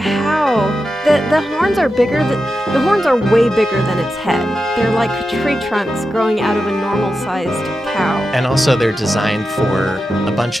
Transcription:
<<
  \new Staff \with { instrumentName = "Bandoneon" } { \time 4/4 \key c \minor \tempo 4 = 113 << { d''8. ees''8. f''4 g''16 aes''16 g''8 b''8 | g''8 aes''8 g''8 f''8 g''8 aes''4 ees''8 | f''8 aes''4 f''4 aes''16 g''16 ees''8 f''8 | ees''8 d''8 c''8 b'16 c''16 ees''8. d''4 f''16 |
ees''8. f''16 ees''4. aes''16 g''16 ees''8 f''8 | } \\ { <g' b'>8. <g' b'>8. <b' d''>2 r8 | <c'' ees''>2 <c'' ees''>8 <c'' ees''>4. | <aes' c''>8 <c'' f''>4 c''2 r8 | <g' aes'>2 <g' c''>8. <g' b'>4~ <g' b'>16 |
g'4 g'2~ g'8 r8 | } >> }
  \new Staff \with { instrumentName = "Clarinet" } { \time 4/4 \key c \minor r1 | r1 | r1 | r1 |
r2 c''8. d''16 c''4 | }
  \new Staff \with { instrumentName = "Violin section" } { \time 4/4 \key c \minor r2 r8 g'16 aes'16 g'8 b'8 | g'8 aes'8 g'8 f'8 g'8 aes'4 ees'8 | f'8 aes'4 f'4 aes'16 g'16 ees'8 f'8 | ees'8 d'8 c'8 b16 c'16 ees'8. d'4 f'16 |
ees'8. f'16 ees'4. aes'16 g'16 ees'8 f'8 | }
  \new Staff \with { instrumentName = "Grand piano" } { \clef bass \time 4/4 \key c \minor <g,, g, d g b g'>8 r8 <d, d g b g'>8 r8 <g,, g, d g b g'>8 r8 <d, d g b g'>8 r32 a,,32 bes,,32 b,,32 | <c, c ees g c' g'>8 r8 <g,, g, ees g c' g'>8 r8 <c, c ees aes c' aes'>8 r8 <c, c ees aes c' aes'>8 r8 | <f, f aes c' aes'>8 r8 <c, c f aes c' aes'>8 r8 <ees, ees g c' g'>8 r8 <ees, ees g c' g'>8 r8 | <f, f aes c' g'>8 r8 <c, c f aes c' g'>8 r8 <g,, g, ees g c' g'>8 r8 <g,, g, d g b g'>8 r8 |
<c, c d g c' ees'>8 r8 <g,, g, d g c' ees'>8 r8 <c, c d g c' ees'>8 r8 <g,, g, d g c' ees'>8 r8 | }
>>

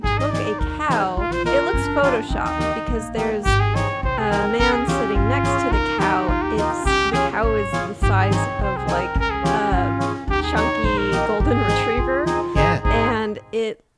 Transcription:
<<
  \new Staff \with { instrumentName = "Trumpet" } { \time 2/4 \key ees \major \tempo 4 = 106 aes'16 ees''16 d''8 bes'16 r8. | f'16 c''16 bes'4 f'8 | ees'4. r8 | \key aes \major g'16 aes'16 des''8 c''16 aes'16 bes'8 |
bes'16 aes'16 g'8 f'4 | bes'8 g'8 f'16 g'16 f'8 | g'8 aes'8 des''8. r16 | g'16 aes'16 des''8 c''16 aes'16 bes'8 |
bes'16 aes'16 g'8 f'8 r8 | g'16 aes'16 des''8 c''16 bes'8. | aes'4. r8 | aes'16 r16 aes'8 r4 | }
  \new Staff \with { instrumentName = "Accordion" } { \time 2/4 \key ees \major r8 <c' ees' aes'>8 r8 <c' ees' aes'>8 | r8 <bes ees' f'>8 r8 <bes d' g'>8 | r8 <bes ees' g'>8 r8 <bes ees' g'>8 | \key aes \major r8 <c' ees' aes'>8 r8 <c' ees' aes'>8 |
r8 <des' f' aes'>8 r8 <des' f' aes'>8 | r8 <bes ees' g'>8 r8 <bes ees' g'>8 | r8 <des' f' aes'>8 r8 <des' f' aes'>8 | r8 <c' ees' aes'>8 r8 <c' ees' aes'>8 |
r8 <des' f' aes'>8 r8 <des' f' aes'>8 | r8 <bes ees' g'>8 r8 <bes ees' g'>8 | r8 <c' ees' aes'>8 r8 <c' ees' aes'>8 | <c' ees' aes'>8 <c' ees' aes'>8 r4 | }
  \new Staff \with { instrumentName = "Clarinet" } { \time 2/4 \key ees \major ees'2 | f'4 d'4 | c'4 bes4 | \key aes \major c'2 |
des'2 | ees'2 | des'4. r8 | c'2 |
des'2 | ees'2 | c'4 f'4 | ees'8 ees'8 r4 | }
  \new Staff \with { instrumentName = "Upright bass" } { \clef bass \time 2/4 \key ees \major aes,,4 ees,4 | bes,,4 g,,4 | ees,4 bes,,4 | \key aes \major aes,,4 c,4 |
des,4 aes,,4 | ees,4 ees,4 | des,4 aes,,4 | aes,,4 c,4 |
des,4 aes,,4 | ees,4 bes,,4 | aes,,4 ees,4 | aes,,8 aes,,8 r4 | }
  \new DrumStaff \with { instrumentName = "Drums" } \drummode { \time 2/4 bd16 sn16 sn8 bd8 sn8 | bd16 sn16 sn8 bd8 sn8 | bd16 sn16 sn16 sn16 bd8 sn8 | bd8 <hhp sn>8 bd8 <hhp sn>8 |
bd8 <hhp sn>8 bd8 <hhp sn>16 sn16 | bd8 <hhp sn>8 bd8 <hhp sn>8 | bd8 <hhp sn>8 bd8 <hhp sn>8 | bd8 <hhp sn>8 bd8 <hhp sn>8 |
bd8 <hhp sn>8 bd8 <hhp sn>16 sn16 | bd8 <hhp sn>8 bd8 <hhp sn>16 sn16 | bd8 <hhp sn>8 bd8 <hhp sn>8 | <bd sn>8 <cymc bd>8 r4 | }
>>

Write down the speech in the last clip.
took a cow. It looks photoshopped because there's a man sitting next to the cow. It's the cow is the size of like a chunky golden retriever. Yeah. And it